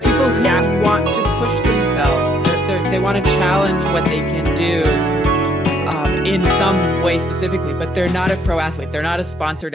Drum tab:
RD |----------------|----------------|x---------------|
HH |x-xxx-xxx-xxx-xx|x-xxxxxxx-xxx-xx|----------------|
SD |----o-o-----o---|----o-------o---|--------oo------|
BD |o-----o-o-o-----|o-----o-o-o---o-|o---------o-----|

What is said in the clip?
people who yeah. want to push themselves. They're, they're they want to challenge what they can do um, in some way specifically, but they're not a pro athlete. They're not a sponsored